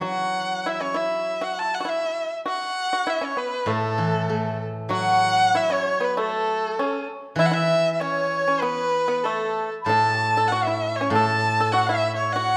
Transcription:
0.00 0.64 E3 medium
0.00 1.85 F#3 soft
0.00 0.60 F#4 medium
0.05 0.63 F#5 medium
0.63 0.80 E4 medium
0.63 0.70 F#5 medium
0.68 0.83 E5 medium
0.81 0.95 C#4 medium
0.81 0.98 C#5 medium
0.94 1.38 E4 medium
0.94 1.45 E5 medium
1.41 1.64 F#4 medium
1.41 1.60 F#5 medium
1.59 1.75 A5 medium
1.64 1.77 E4 medium
1.74 1.90 F#5 medium
1.80 1.84 F#4 medium
1.85 2.28 E4 medium
1.85 2.33 E5 medium
2.46 2.89 F#4 medium
2.46 3.11 F#5 medium
2.93 3.06 F#4 medium
3.07 3.22 E4 medium
3.07 3.26 E5 medium
3.21 3.36 C#4 medium
3.21 3.39 C#5 medium
3.37 3.66 B3 medium
3.37 3.72 B4 medium
3.66 5.54 A2 medium
3.66 4.57 A3 medium
3.70 4.63 A4 medium
3.98 5.24 E3 soft
4.30 5.55 A3 soft
4.89 6.75 F#3 medium
4.89 5.50 F#4 medium
4.89 5.57 F#5 medium
4.93 5.58 F#5 loud
5.55 5.70 E4 medium
5.55 5.70 E5 medium
5.55 5.74 E5 medium
5.70 5.99 C#4 medium
5.70 6.13 C#5 medium
5.70 6.05 C#5 medium
6.00 6.15 B3 medium
6.00 6.18 B4 medium
6.17 6.74 A3 medium
6.17 7.04 A4 medium
6.17 7.06 A4 medium
6.79 7.07 C#4 medium
7.36 9.22 E3 medium
7.36 7.50 E4 medium
7.36 7.50 E5 medium
7.36 7.47 E5 medium
7.46 7.54 F#5 medium
7.51 7.95 E4 medium
7.51 8.02 E5 medium
7.51 7.93 E5 medium
7.93 8.01 E5 medium
8.00 8.43 C#4 medium
8.00 8.62 C#5 medium
8.00 8.63 C#5 medium
8.48 8.61 C#4 medium
8.60 9.05 B3 medium
8.60 9.25 B4 medium
8.60 9.23 B4 medium
9.08 9.22 B3 medium
9.23 9.69 A3 medium
9.23 9.71 A4 medium
9.23 9.68 A4 medium
9.81 9.89 B5 medium
9.85 11.09 A2 medium
9.85 10.49 A5 loud
9.85 10.53 A5 medium
9.89 10.18 A4 medium
10.18 10.32 F#4 medium
10.37 10.51 A4 medium
10.48 10.66 F#5 medium
10.48 10.68 F#5 medium
10.52 10.66 F#4 medium
10.64 10.95 E4 medium
10.64 10.97 E5 medium
10.64 11.14 E5 medium
10.96 11.11 C#5 medium
11.01 11.13 C#4 medium
11.10 12.56 A2 medium
11.10 11.73 A5 loud
11.10 11.46 A5 medium
11.15 11.56 A4 medium
11.60 11.73 A4 medium
11.72 11.87 F#4 medium
11.72 11.86 F#5 medium
11.72 11.87 F#5 medium
11.86 12.31 E4 medium
11.86 12.15 E5 medium
11.86 12.16 E5 medium
12.16 12.33 C#5 medium
12.16 12.35 C#5 medium
12.32 12.56 F#4 medium
12.32 12.56 F#5 loud
12.32 12.56 F#5 medium

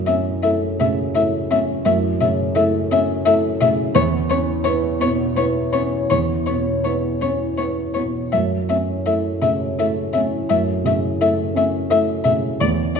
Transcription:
0.00 1.82 F#2 medium
0.00 3.90 A3 medium
0.00 3.91 E4 medium
0.00 3.91 C#5 medium
0.06 0.14 A3 soft
0.06 0.65 C#4 soft
0.06 0.15 E5 soft
0.43 0.51 A3 soft
0.43 0.76 E4 soft
0.43 0.76 A4 medium
0.43 0.51 E5 soft
0.79 1.37 C#3 soft
0.79 0.87 A3 medium
0.79 0.88 E5 soft
1.15 1.23 A3 soft
1.15 1.48 E4 soft
1.15 1.48 A4 soft
1.15 1.23 E5 medium
1.50 1.58 A3 medium
1.50 2.07 C#4 soft
1.50 1.59 E5 medium
1.85 3.91 F#2 medium
1.85 1.95 A3 medium
1.85 1.93 E5 medium
2.21 2.77 C#3 soft
2.21 2.29 A3 soft
2.21 2.29 E5 medium
2.55 2.65 A3 medium
2.55 2.87 E4 medium
2.55 2.87 A4 medium
2.55 2.63 E5 medium
2.91 2.99 A3 medium
2.91 3.47 C#4 medium
2.91 3.00 E5 medium
3.26 3.34 A3 medium
3.26 3.57 E4 medium
3.26 3.58 A4 medium
3.26 3.34 E5 medium
3.61 3.96 C#3 medium
3.61 3.70 A3 medium
3.61 3.69 E5 medium
3.94 6.07 E2 medium
3.94 4.02 B3 medium
3.94 8.32 B3 medium
3.94 8.27 E4 medium
3.94 4.03 C#5 medium
3.94 8.28 C#5 medium
4.29 4.37 B3 medium
4.29 4.87 C#4 medium
4.29 4.38 C#5 medium
4.64 4.73 B3 medium
4.64 4.98 E4 medium
4.64 4.98 B4 medium
4.64 4.72 C#5 medium
5.00 5.60 B2 soft
5.00 5.08 B3 medium
5.00 5.09 C#5 medium
5.36 5.44 B3 medium
5.36 5.71 E4 soft
5.36 5.71 B4 soft
5.36 5.45 C#5 medium
5.73 5.82 B3 soft
5.73 6.33 C#4 soft
5.73 5.81 C#5 medium
6.10 8.28 E2 soft
6.10 6.19 B3 soft
6.10 6.18 C#5 medium
6.47 7.07 B2 soft
6.47 6.56 B3 soft
6.47 6.55 C#5 soft
6.84 6.93 B3 soft
6.84 7.18 E4 soft
6.84 7.18 B4 soft
6.84 6.92 C#5 soft
7.21 7.29 B3 soft
7.21 7.81 C#4 soft
7.21 7.29 C#5 soft
7.58 7.66 B3 soft
7.58 7.93 E4 soft
7.58 7.93 B4 soft
7.58 7.66 C#5 soft
7.94 8.33 B2 soft
7.94 8.03 B3 soft
7.94 8.02 C#5 soft
8.31 10.46 F#2 soft
8.31 8.39 A3 soft
8.31 12.61 A3 medium
8.31 12.57 E4 medium
8.31 12.56 C#5 medium
8.31 8.40 E5 soft
8.68 8.76 A3 soft
8.68 9.27 C#4 soft
8.68 8.78 E5 soft
9.06 9.15 A3 soft
9.06 9.38 E4 soft
9.06 9.38 A4 soft
9.06 9.14 E5 soft
9.42 9.99 C#3 soft
9.42 9.51 A3 soft
9.42 9.50 E5 soft
9.79 9.88 A3 soft
9.79 10.10 E4 soft
9.79 10.11 A4 soft
9.79 9.87 E5 soft
10.13 10.24 A3 soft
10.13 10.71 C#4 soft
10.13 10.21 E5 soft
10.49 12.57 F#2 soft
10.49 10.59 A3 medium
10.49 10.57 E5 medium
10.85 11.41 C#3 soft
10.85 10.94 A3 soft
10.85 10.94 E5 soft
11.21 11.30 A3 soft
11.21 11.52 E4 soft
11.21 11.52 A4 medium
11.21 11.29 E5 medium
11.55 11.64 A3 soft
11.55 12.11 C#4 soft
11.55 11.65 E5 medium
11.90 12.00 A3 medium
11.90 12.22 E4 soft
11.90 12.22 A4 medium
11.90 11.99 E5 medium
12.24 12.60 C#3 soft
12.24 12.34 A3 medium
12.24 12.32 E5 medium
12.61 12.99 E2 medium
12.61 12.99 A3 medium
12.61 12.70 A3 medium
12.61 12.99 E4 medium
12.61 12.69 D5 medium
12.61 12.99 D5 medium
12.96 12.99 D4 soft
12.96 12.99 D5 soft

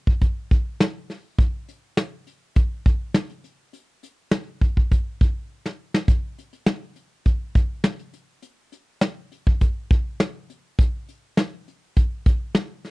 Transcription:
0.07 kick loud
0.21 kick medium
0.21 closed hi-hat medium
0.51 kick loud
0.51 closed hi-hat medium
0.80 snare loud
0.80 closed hi-hat loud
1.10 snare soft
1.10 open hi-hat medium
1.39 kick loud
1.39 closed hi-hat medium
1.68 closed hi-hat medium
1.97 snare loud
1.97 closed hi-hat medium
2.27 closed hi-hat medium
2.55 kick medium
2.55 closed hi-hat medium
2.86 kick loud
2.86 closed hi-hat medium
3.14 snare loud
3.14 closed hi-hat loud
3.29 closed hi-hat medium
3.44 closed hi-hat medium
3.73 closed hi-hat medium
4.03 closed hi-hat medium
4.31 snare loud
4.31 closed hi-hat medium
4.61 kick medium
4.61 closed hi-hat medium
4.77 kick medium
4.91 kick loud
4.91 closed hi-hat medium
5.21 kick loud
5.21 closed hi-hat medium
5.66 snare medium
5.94 snare loud
6.08 kick loud
6.08 closed hi-hat medium
6.38 closed hi-hat medium
6.53 closed hi-hat medium
6.66 snare loud
6.66 closed hi-hat medium
6.96 closed hi-hat medium
7.25 kick medium
7.25 closed hi-hat medium
7.55 kick loud
7.55 closed hi-hat medium
7.84 snare loud
7.84 closed hi-hat medium
7.99 closed hi-hat medium
8.13 closed hi-hat medium
8.42 closed hi-hat medium
8.72 closed hi-hat medium
9.01 snare loud
9.01 closed hi-hat medium
9.32 closed hi-hat medium
9.47 kick medium
9.61 kick medium
9.61 closed hi-hat medium
9.91 kick loud
9.91 closed hi-hat medium
10.20 snare loud
10.20 closed hi-hat medium
10.50 closed hi-hat medium
10.79 kick loud
10.79 closed hi-hat medium
11.09 closed hi-hat medium
11.37 snare loud
11.37 closed hi-hat medium
11.68 closed hi-hat medium
11.97 kick medium
11.97 closed hi-hat medium
12.26 kick loud
12.26 closed hi-hat medium
12.55 snare loud
12.55 closed hi-hat medium
12.85 snare soft
12.85 closed hi-hat medium

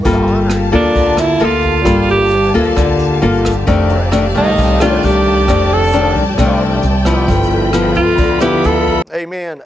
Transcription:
0.05 0.69 G1 medium
0.05 0.93 G3 soft
0.05 0.69 A#3 soft
0.05 0.69 F4 soft
0.05 7.25 G4 medium
0.05 0.69 A4 medium
0.05 3.63 F5 medium
0.05 1.84 A5 medium
0.05 kick medium
0.05 closed hi-hat soft
0.27 closed hi-hat soft
0.50 cross-stick medium
0.50 closed hi-hat soft
0.72 0.94 D2 medium
0.72 1.37 A#3 medium
0.72 1.22 D4 medium
0.72 1.37 F4 medium
0.72 1.37 A4 medium
0.72 kick soft
0.72 closed hi-hat soft
0.95 1.37 D2 medium
0.95 1.83 D3 soft
0.95 kick medium
0.95 closed hi-hat soft
1.17 1.46 E4 medium
1.17 cross-stick medium
1.17 closed hi-hat soft
1.40 1.83 D2 medium
1.40 1.82 A#3 soft
1.40 1.82 F4 soft
1.40 1.82 A4 medium
1.40 closed hi-hat soft
1.44 2.10 F4 medium
1.62 kick soft
1.62 closed hi-hat soft
1.85 2.50 G1 medium
1.85 2.74 G3 soft
1.85 2.30 A#3 soft
1.85 2.31 F4 soft
1.85 2.31 A4 medium
1.85 3.65 A5 medium
1.85 kick medium
1.85 cross-stick medium
1.85 closed hi-hat soft
2.09 2.52 G4 medium
2.09 closed hi-hat soft
2.31 closed hi-hat soft
2.54 2.75 D2 medium
2.54 3.18 A#3 medium
2.54 3.18 F4 medium
2.54 3.18 A4 medium
2.54 kick soft
2.54 closed hi-hat soft
2.76 3.19 D2 medium
2.76 3.64 D3 soft
2.76 kick medium
2.76 cross-stick medium
2.76 closed hi-hat soft
2.99 closed hi-hat soft
3.22 3.64 G1 medium
3.22 3.51 A#3 medium
3.22 3.51 F4 medium
3.22 3.52 A4 medium
3.22 closed hi-hat soft
3.45 kick soft
3.45 cross-stick medium
3.45 closed hi-hat soft
3.67 4.31 F1 medium
3.67 4.55 F2 medium
3.67 3.96 D#3 medium
3.67 3.96 A3 soft
3.67 3.96 D4 medium
3.67 7.25 D5 medium
3.67 5.46 F5 medium
3.67 7.25 A5 medium
3.67 kick medium
3.67 closed hi-hat soft
3.90 closed hi-hat soft
4.11 4.25 D#3 soft
4.11 4.25 A3 medium
4.11 4.25 D4 medium
4.11 cross-stick medium
4.11 closed hi-hat soft
4.35 4.56 C2 medium
4.35 4.76 D#3 medium
4.35 4.76 A3 medium
4.35 4.78 D#4 medium
4.35 kick soft
4.35 closed hi-hat soft
4.58 5.00 C2 medium
4.58 5.46 C3 medium
4.58 kick medium
4.58 closed hi-hat soft
4.80 5.45 D#3 medium
4.80 5.45 A3 medium
4.80 5.45 D4 medium
4.80 5.06 F4 medium
4.80 cross-stick medium
4.80 closed hi-hat soft
5.03 5.45 C2 medium
5.03 5.74 G4 medium
5.03 closed hi-hat soft
5.25 kick soft
5.25 closed hi-hat soft
5.46 6.11 F1 medium
5.46 6.36 F2 soft
5.46 5.90 D#3 soft
5.46 5.90 A3 soft
5.46 5.90 D4 medium
5.46 9.02 G5 medium
5.46 kick medium
5.46 cross-stick medium
5.46 closed hi-hat soft
5.71 6.17 A4 medium
5.71 closed hi-hat soft
5.93 6.22 D#3 medium
5.93 6.22 A3 medium
5.93 6.22 D4 medium
5.93 closed hi-hat soft
6.16 6.37 C2 medium
6.16 kick soft
6.16 closed hi-hat soft
6.38 6.80 C2 medium
6.38 7.26 C3 soft
6.38 6.83 D#3 medium
6.38 6.83 A3 soft
6.38 6.84 D4 medium
6.38 kick medium
6.38 cross-stick medium
6.38 closed hi-hat soft
6.60 closed hi-hat soft
6.83 7.25 C2 medium
6.83 closed hi-hat soft
7.05 7.70 F3 medium
7.05 7.70 B3 medium
7.05 7.70 E4 medium
7.05 kick soft
7.05 cross-stick medium
7.05 closed hi-hat soft
7.27 7.92 G1 medium
7.27 8.16 G2 medium
7.27 9.02 A4 medium
7.27 9.02 E5 medium
7.27 9.02 B5 medium
7.27 kick medium
7.27 closed hi-hat soft
7.50 closed hi-hat soft
7.73 8.38 F3 medium
7.73 8.38 B3 medium
7.73 cross-stick medium
7.73 closed hi-hat soft
7.95 8.17 D2 medium
7.95 8.38 F4 medium
7.95 kick soft
7.95 closed hi-hat soft
8.18 8.60 D2 medium
8.18 9.02 D3 medium
8.18 kick medium
8.18 closed hi-hat soft
8.40 9.02 F3 medium
8.40 9.02 B3 medium
8.40 9.02 E4 medium
8.40 8.67 G4 medium
8.40 cross-stick medium
8.40 closed hi-hat soft
8.64 9.02 D2 medium
8.64 9.02 A4 medium
8.64 closed hi-hat soft
8.86 kick soft
8.86 closed hi-hat soft

